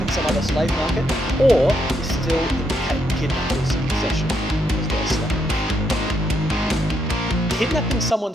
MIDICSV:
0, 0, Header, 1, 4, 480
1, 0, Start_track
1, 0, Tempo, 401338
1, 825, Time_signature, 4, 2, 24, 8
1, 9694, End_track
2, 0, Start_track
2, 0, Title_t, "Distorted electric guitar"
2, 0, Program_c, 0, 30
2, 97, Note_on_c, 0, 36, 82
2, 107, Note_on_c, 0, 43, 95
2, 113, Note_on_c, 0, 48, 98
2, 327, Note_off_c, 0, 36, 0
2, 332, Note_off_c, 0, 43, 0
2, 335, Note_off_c, 0, 48, 0
2, 347, Note_on_c, 0, 43, 81
2, 348, Note_on_c, 0, 36, 71
2, 562, Note_off_c, 0, 43, 0
2, 563, Note_off_c, 0, 36, 0
2, 593, Note_on_c, 0, 36, 68
2, 596, Note_on_c, 0, 43, 78
2, 805, Note_off_c, 0, 36, 0
2, 807, Note_off_c, 0, 43, 0
2, 821, Note_on_c, 0, 41, 81
2, 831, Note_on_c, 0, 48, 90
2, 838, Note_on_c, 0, 53, 96
2, 1049, Note_off_c, 0, 41, 0
2, 1054, Note_off_c, 0, 48, 0
2, 1057, Note_off_c, 0, 53, 0
2, 1070, Note_on_c, 0, 41, 70
2, 1072, Note_on_c, 0, 48, 83
2, 1284, Note_off_c, 0, 41, 0
2, 1285, Note_off_c, 0, 48, 0
2, 1304, Note_on_c, 0, 41, 84
2, 1314, Note_on_c, 0, 48, 100
2, 1323, Note_on_c, 0, 53, 98
2, 1531, Note_off_c, 0, 41, 0
2, 1536, Note_off_c, 0, 48, 0
2, 1540, Note_off_c, 0, 53, 0
2, 1559, Note_on_c, 0, 41, 68
2, 1564, Note_on_c, 0, 48, 86
2, 1768, Note_off_c, 0, 41, 0
2, 1771, Note_off_c, 0, 48, 0
2, 1803, Note_on_c, 0, 41, 75
2, 1809, Note_on_c, 0, 48, 74
2, 2011, Note_off_c, 0, 41, 0
2, 2014, Note_off_c, 0, 48, 0
2, 2032, Note_on_c, 0, 41, 81
2, 2038, Note_on_c, 0, 48, 84
2, 2045, Note_on_c, 0, 53, 88
2, 2254, Note_off_c, 0, 48, 0
2, 2255, Note_off_c, 0, 41, 0
2, 2262, Note_off_c, 0, 53, 0
2, 2267, Note_on_c, 0, 41, 73
2, 2268, Note_on_c, 0, 48, 83
2, 2483, Note_off_c, 0, 41, 0
2, 2483, Note_off_c, 0, 48, 0
2, 2507, Note_on_c, 0, 41, 65
2, 2513, Note_on_c, 0, 48, 75
2, 2723, Note_off_c, 0, 41, 0
2, 2726, Note_off_c, 0, 48, 0
2, 2750, Note_on_c, 0, 41, 89
2, 2757, Note_on_c, 0, 48, 98
2, 2763, Note_on_c, 0, 53, 97
2, 2974, Note_off_c, 0, 41, 0
2, 2977, Note_off_c, 0, 48, 0
2, 2980, Note_off_c, 0, 53, 0
2, 2997, Note_on_c, 0, 41, 66
2, 3002, Note_on_c, 0, 48, 78
2, 3208, Note_off_c, 0, 41, 0
2, 3210, Note_off_c, 0, 48, 0
2, 3231, Note_on_c, 0, 41, 84
2, 3236, Note_on_c, 0, 48, 91
2, 3242, Note_on_c, 0, 53, 95
2, 3454, Note_off_c, 0, 41, 0
2, 3457, Note_off_c, 0, 48, 0
2, 3460, Note_off_c, 0, 53, 0
2, 3483, Note_on_c, 0, 41, 71
2, 3492, Note_on_c, 0, 48, 69
2, 3691, Note_off_c, 0, 41, 0
2, 3695, Note_off_c, 0, 48, 0
2, 3723, Note_on_c, 0, 41, 74
2, 3725, Note_on_c, 0, 48, 76
2, 3931, Note_off_c, 0, 41, 0
2, 3932, Note_off_c, 0, 48, 0
2, 3945, Note_on_c, 0, 41, 87
2, 3953, Note_on_c, 0, 48, 88
2, 3962, Note_on_c, 0, 53, 92
2, 4171, Note_off_c, 0, 41, 0
2, 4175, Note_off_c, 0, 48, 0
2, 4180, Note_off_c, 0, 53, 0
2, 4189, Note_on_c, 0, 41, 73
2, 4192, Note_on_c, 0, 48, 79
2, 4404, Note_off_c, 0, 41, 0
2, 4405, Note_off_c, 0, 48, 0
2, 4427, Note_on_c, 0, 41, 60
2, 4430, Note_on_c, 0, 48, 75
2, 4642, Note_off_c, 0, 41, 0
2, 4644, Note_off_c, 0, 48, 0
2, 4665, Note_on_c, 0, 44, 90
2, 4674, Note_on_c, 0, 51, 86
2, 4678, Note_on_c, 0, 56, 91
2, 4891, Note_off_c, 0, 44, 0
2, 4896, Note_off_c, 0, 51, 0
2, 4898, Note_off_c, 0, 56, 0
2, 4910, Note_on_c, 0, 44, 67
2, 4917, Note_on_c, 0, 51, 71
2, 5124, Note_off_c, 0, 44, 0
2, 5128, Note_off_c, 0, 51, 0
2, 5151, Note_on_c, 0, 44, 80
2, 5153, Note_on_c, 0, 51, 88
2, 5164, Note_on_c, 0, 56, 101
2, 5371, Note_off_c, 0, 44, 0
2, 5375, Note_off_c, 0, 51, 0
2, 5380, Note_off_c, 0, 56, 0
2, 5385, Note_on_c, 0, 44, 72
2, 5389, Note_on_c, 0, 51, 88
2, 5601, Note_off_c, 0, 44, 0
2, 5603, Note_off_c, 0, 51, 0
2, 5620, Note_on_c, 0, 44, 79
2, 5622, Note_on_c, 0, 51, 86
2, 5839, Note_off_c, 0, 44, 0
2, 5840, Note_off_c, 0, 51, 0
2, 5867, Note_on_c, 0, 44, 73
2, 5872, Note_on_c, 0, 51, 83
2, 5878, Note_on_c, 0, 56, 91
2, 6092, Note_off_c, 0, 44, 0
2, 6094, Note_off_c, 0, 51, 0
2, 6097, Note_off_c, 0, 56, 0
2, 6105, Note_on_c, 0, 44, 72
2, 6106, Note_on_c, 0, 51, 84
2, 6321, Note_off_c, 0, 44, 0
2, 6322, Note_off_c, 0, 51, 0
2, 6338, Note_on_c, 0, 44, 66
2, 6342, Note_on_c, 0, 51, 86
2, 6557, Note_off_c, 0, 44, 0
2, 6560, Note_off_c, 0, 51, 0
2, 6571, Note_on_c, 0, 44, 89
2, 6584, Note_on_c, 0, 51, 92
2, 6591, Note_on_c, 0, 56, 93
2, 6804, Note_off_c, 0, 44, 0
2, 6806, Note_off_c, 0, 51, 0
2, 6813, Note_off_c, 0, 56, 0
2, 6818, Note_on_c, 0, 44, 64
2, 6821, Note_on_c, 0, 51, 76
2, 7037, Note_off_c, 0, 44, 0
2, 7039, Note_off_c, 0, 51, 0
2, 7060, Note_on_c, 0, 44, 84
2, 7068, Note_on_c, 0, 51, 85
2, 7073, Note_on_c, 0, 56, 90
2, 7288, Note_off_c, 0, 44, 0
2, 7292, Note_off_c, 0, 51, 0
2, 7294, Note_off_c, 0, 56, 0
2, 7301, Note_on_c, 0, 44, 75
2, 7304, Note_on_c, 0, 51, 85
2, 7519, Note_off_c, 0, 44, 0
2, 7520, Note_off_c, 0, 51, 0
2, 7539, Note_on_c, 0, 44, 65
2, 7543, Note_on_c, 0, 51, 82
2, 7757, Note_off_c, 0, 44, 0
2, 7760, Note_off_c, 0, 51, 0
2, 7776, Note_on_c, 0, 44, 81
2, 7787, Note_on_c, 0, 51, 97
2, 7795, Note_on_c, 0, 56, 101
2, 8006, Note_off_c, 0, 44, 0
2, 8011, Note_off_c, 0, 51, 0
2, 8015, Note_off_c, 0, 56, 0
2, 8026, Note_on_c, 0, 44, 78
2, 8032, Note_on_c, 0, 51, 83
2, 8241, Note_off_c, 0, 44, 0
2, 8244, Note_off_c, 0, 51, 0
2, 8255, Note_on_c, 0, 44, 69
2, 8263, Note_on_c, 0, 51, 83
2, 8475, Note_off_c, 0, 44, 0
2, 8479, Note_off_c, 0, 51, 0
2, 8490, Note_on_c, 0, 46, 86
2, 8498, Note_on_c, 0, 53, 85
2, 8507, Note_on_c, 0, 58, 92
2, 8714, Note_off_c, 0, 46, 0
2, 8717, Note_off_c, 0, 53, 0
2, 8729, Note_on_c, 0, 46, 70
2, 8731, Note_off_c, 0, 58, 0
2, 8732, Note_on_c, 0, 53, 88
2, 8952, Note_off_c, 0, 46, 0
2, 8953, Note_off_c, 0, 53, 0
2, 8966, Note_on_c, 0, 46, 85
2, 8978, Note_on_c, 0, 53, 91
2, 8982, Note_on_c, 0, 58, 94
2, 9200, Note_off_c, 0, 46, 0
2, 9206, Note_off_c, 0, 53, 0
2, 9208, Note_off_c, 0, 58, 0
2, 9218, Note_on_c, 0, 46, 69
2, 9223, Note_on_c, 0, 53, 87
2, 9436, Note_off_c, 0, 46, 0
2, 9439, Note_off_c, 0, 53, 0
2, 9456, Note_on_c, 0, 46, 76
2, 9463, Note_on_c, 0, 53, 88
2, 9676, Note_off_c, 0, 46, 0
2, 9679, Note_off_c, 0, 53, 0
2, 9694, End_track
3, 0, Start_track
3, 0, Title_t, "Fingered electric bass"
3, 0, Program_c, 1, 33
3, 105, Note_on_c, 1, 24, 81
3, 303, Note_off_c, 1, 24, 0
3, 344, Note_on_c, 1, 24, 80
3, 543, Note_off_c, 1, 24, 0
3, 586, Note_on_c, 1, 31, 94
3, 783, Note_off_c, 1, 31, 0
3, 827, Note_on_c, 1, 29, 85
3, 1024, Note_off_c, 1, 29, 0
3, 1066, Note_on_c, 1, 29, 85
3, 1264, Note_off_c, 1, 29, 0
3, 1310, Note_on_c, 1, 29, 89
3, 1506, Note_off_c, 1, 29, 0
3, 1552, Note_on_c, 1, 29, 87
3, 1747, Note_off_c, 1, 29, 0
3, 1796, Note_on_c, 1, 29, 83
3, 1990, Note_off_c, 1, 29, 0
3, 2036, Note_on_c, 1, 29, 80
3, 2230, Note_off_c, 1, 29, 0
3, 2272, Note_on_c, 1, 29, 84
3, 2468, Note_off_c, 1, 29, 0
3, 2510, Note_on_c, 1, 24, 86
3, 2706, Note_off_c, 1, 24, 0
3, 2753, Note_on_c, 1, 29, 88
3, 2948, Note_off_c, 1, 29, 0
3, 2994, Note_on_c, 1, 29, 82
3, 3189, Note_off_c, 1, 29, 0
3, 3229, Note_on_c, 1, 29, 83
3, 3426, Note_off_c, 1, 29, 0
3, 3469, Note_on_c, 1, 29, 90
3, 3666, Note_off_c, 1, 29, 0
3, 3712, Note_on_c, 1, 29, 81
3, 3908, Note_off_c, 1, 29, 0
3, 3949, Note_on_c, 1, 29, 73
3, 4146, Note_off_c, 1, 29, 0
3, 4185, Note_on_c, 1, 29, 80
3, 4384, Note_off_c, 1, 29, 0
3, 4430, Note_on_c, 1, 31, 86
3, 4626, Note_off_c, 1, 31, 0
3, 4668, Note_on_c, 1, 32, 85
3, 4865, Note_off_c, 1, 32, 0
3, 4908, Note_on_c, 1, 32, 85
3, 5105, Note_off_c, 1, 32, 0
3, 5143, Note_on_c, 1, 32, 84
3, 5342, Note_off_c, 1, 32, 0
3, 5386, Note_on_c, 1, 32, 84
3, 5584, Note_off_c, 1, 32, 0
3, 5625, Note_on_c, 1, 32, 84
3, 5823, Note_off_c, 1, 32, 0
3, 5863, Note_on_c, 1, 32, 74
3, 6062, Note_off_c, 1, 32, 0
3, 6104, Note_on_c, 1, 32, 85
3, 6303, Note_off_c, 1, 32, 0
3, 6338, Note_on_c, 1, 27, 90
3, 6539, Note_off_c, 1, 27, 0
3, 6580, Note_on_c, 1, 32, 90
3, 6780, Note_off_c, 1, 32, 0
3, 6818, Note_on_c, 1, 32, 86
3, 7019, Note_off_c, 1, 32, 0
3, 7057, Note_on_c, 1, 32, 84
3, 7258, Note_off_c, 1, 32, 0
3, 7298, Note_on_c, 1, 32, 89
3, 7498, Note_off_c, 1, 32, 0
3, 7544, Note_on_c, 1, 32, 89
3, 7742, Note_off_c, 1, 32, 0
3, 7775, Note_on_c, 1, 32, 82
3, 7977, Note_off_c, 1, 32, 0
3, 8016, Note_on_c, 1, 32, 89
3, 8217, Note_off_c, 1, 32, 0
3, 8260, Note_on_c, 1, 39, 90
3, 8460, Note_off_c, 1, 39, 0
3, 8501, Note_on_c, 1, 34, 91
3, 8700, Note_off_c, 1, 34, 0
3, 8746, Note_on_c, 1, 34, 85
3, 8943, Note_off_c, 1, 34, 0
3, 8979, Note_on_c, 1, 34, 86
3, 9179, Note_off_c, 1, 34, 0
3, 9224, Note_on_c, 1, 34, 90
3, 9421, Note_off_c, 1, 34, 0
3, 9465, Note_on_c, 1, 34, 82
3, 9662, Note_off_c, 1, 34, 0
3, 9694, End_track
4, 0, Start_track
4, 0, Title_t, "Drums"
4, 100, Note_on_c, 9, 36, 77
4, 220, Note_off_c, 9, 36, 0
4, 342, Note_on_c, 9, 53, 61
4, 343, Note_on_c, 9, 36, 110
4, 353, Note_on_c, 9, 38, 107
4, 462, Note_off_c, 9, 36, 0
4, 462, Note_off_c, 9, 53, 0
4, 472, Note_off_c, 9, 38, 0
4, 583, Note_on_c, 9, 36, 91
4, 703, Note_off_c, 9, 36, 0
4, 818, Note_on_c, 9, 53, 66
4, 825, Note_on_c, 9, 36, 106
4, 938, Note_off_c, 9, 53, 0
4, 944, Note_off_c, 9, 36, 0
4, 1065, Note_on_c, 9, 36, 76
4, 1185, Note_off_c, 9, 36, 0
4, 1307, Note_on_c, 9, 36, 117
4, 1307, Note_on_c, 9, 53, 68
4, 1317, Note_on_c, 9, 38, 115
4, 1426, Note_off_c, 9, 53, 0
4, 1427, Note_off_c, 9, 36, 0
4, 1437, Note_off_c, 9, 38, 0
4, 1549, Note_on_c, 9, 36, 82
4, 1669, Note_off_c, 9, 36, 0
4, 1790, Note_on_c, 9, 36, 100
4, 1791, Note_on_c, 9, 53, 70
4, 1910, Note_off_c, 9, 36, 0
4, 1910, Note_off_c, 9, 53, 0
4, 2030, Note_on_c, 9, 36, 83
4, 2150, Note_off_c, 9, 36, 0
4, 2268, Note_on_c, 9, 53, 68
4, 2269, Note_on_c, 9, 36, 102
4, 2279, Note_on_c, 9, 38, 110
4, 2387, Note_off_c, 9, 53, 0
4, 2389, Note_off_c, 9, 36, 0
4, 2398, Note_off_c, 9, 38, 0
4, 2511, Note_on_c, 9, 36, 82
4, 2630, Note_off_c, 9, 36, 0
4, 2748, Note_on_c, 9, 53, 75
4, 2749, Note_on_c, 9, 36, 106
4, 2867, Note_off_c, 9, 53, 0
4, 2869, Note_off_c, 9, 36, 0
4, 2989, Note_on_c, 9, 36, 77
4, 3109, Note_off_c, 9, 36, 0
4, 3225, Note_on_c, 9, 53, 72
4, 3229, Note_on_c, 9, 36, 112
4, 3236, Note_on_c, 9, 38, 115
4, 3344, Note_off_c, 9, 53, 0
4, 3348, Note_off_c, 9, 36, 0
4, 3355, Note_off_c, 9, 38, 0
4, 3468, Note_on_c, 9, 36, 80
4, 3588, Note_off_c, 9, 36, 0
4, 3704, Note_on_c, 9, 53, 62
4, 3708, Note_on_c, 9, 36, 101
4, 3824, Note_off_c, 9, 53, 0
4, 3827, Note_off_c, 9, 36, 0
4, 3947, Note_on_c, 9, 36, 79
4, 4066, Note_off_c, 9, 36, 0
4, 4182, Note_on_c, 9, 53, 62
4, 4186, Note_on_c, 9, 36, 110
4, 4193, Note_on_c, 9, 38, 95
4, 4302, Note_off_c, 9, 53, 0
4, 4306, Note_off_c, 9, 36, 0
4, 4313, Note_off_c, 9, 38, 0
4, 4426, Note_on_c, 9, 36, 85
4, 4546, Note_off_c, 9, 36, 0
4, 4662, Note_on_c, 9, 53, 67
4, 4666, Note_on_c, 9, 36, 105
4, 4781, Note_off_c, 9, 53, 0
4, 4785, Note_off_c, 9, 36, 0
4, 4904, Note_on_c, 9, 36, 77
4, 5024, Note_off_c, 9, 36, 0
4, 5138, Note_on_c, 9, 53, 68
4, 5142, Note_on_c, 9, 36, 118
4, 5149, Note_on_c, 9, 38, 115
4, 5257, Note_off_c, 9, 53, 0
4, 5262, Note_off_c, 9, 36, 0
4, 5268, Note_off_c, 9, 38, 0
4, 5382, Note_on_c, 9, 36, 80
4, 5502, Note_off_c, 9, 36, 0
4, 5613, Note_on_c, 9, 53, 67
4, 5619, Note_on_c, 9, 36, 111
4, 5733, Note_off_c, 9, 53, 0
4, 5739, Note_off_c, 9, 36, 0
4, 5860, Note_on_c, 9, 36, 79
4, 5980, Note_off_c, 9, 36, 0
4, 6100, Note_on_c, 9, 36, 101
4, 6102, Note_on_c, 9, 53, 67
4, 6112, Note_on_c, 9, 38, 107
4, 6220, Note_off_c, 9, 36, 0
4, 6221, Note_off_c, 9, 53, 0
4, 6232, Note_off_c, 9, 38, 0
4, 6339, Note_on_c, 9, 36, 92
4, 6458, Note_off_c, 9, 36, 0
4, 6577, Note_on_c, 9, 53, 72
4, 6578, Note_on_c, 9, 36, 114
4, 6696, Note_off_c, 9, 53, 0
4, 6698, Note_off_c, 9, 36, 0
4, 6818, Note_on_c, 9, 36, 81
4, 6937, Note_off_c, 9, 36, 0
4, 7056, Note_on_c, 9, 36, 121
4, 7057, Note_on_c, 9, 53, 72
4, 7068, Note_on_c, 9, 38, 117
4, 7176, Note_off_c, 9, 36, 0
4, 7177, Note_off_c, 9, 53, 0
4, 7187, Note_off_c, 9, 38, 0
4, 7297, Note_on_c, 9, 36, 86
4, 7417, Note_off_c, 9, 36, 0
4, 7537, Note_on_c, 9, 36, 113
4, 7537, Note_on_c, 9, 53, 70
4, 7656, Note_off_c, 9, 36, 0
4, 7657, Note_off_c, 9, 53, 0
4, 7776, Note_on_c, 9, 36, 80
4, 7896, Note_off_c, 9, 36, 0
4, 8016, Note_on_c, 9, 36, 102
4, 8018, Note_on_c, 9, 53, 70
4, 8029, Note_on_c, 9, 38, 109
4, 8136, Note_off_c, 9, 36, 0
4, 8138, Note_off_c, 9, 53, 0
4, 8149, Note_off_c, 9, 38, 0
4, 8256, Note_on_c, 9, 36, 81
4, 8376, Note_off_c, 9, 36, 0
4, 8494, Note_on_c, 9, 53, 66
4, 8497, Note_on_c, 9, 36, 107
4, 8613, Note_off_c, 9, 53, 0
4, 8616, Note_off_c, 9, 36, 0
4, 8739, Note_on_c, 9, 36, 80
4, 8859, Note_off_c, 9, 36, 0
4, 8979, Note_on_c, 9, 53, 70
4, 8980, Note_on_c, 9, 36, 113
4, 8990, Note_on_c, 9, 38, 110
4, 9099, Note_off_c, 9, 53, 0
4, 9100, Note_off_c, 9, 36, 0
4, 9109, Note_off_c, 9, 38, 0
4, 9222, Note_on_c, 9, 36, 83
4, 9341, Note_off_c, 9, 36, 0
4, 9461, Note_on_c, 9, 53, 60
4, 9462, Note_on_c, 9, 36, 108
4, 9580, Note_off_c, 9, 53, 0
4, 9582, Note_off_c, 9, 36, 0
4, 9694, End_track
0, 0, End_of_file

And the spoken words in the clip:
in some other slave market or is still in the kidnapper's possession as their slave. Kidnapping someone,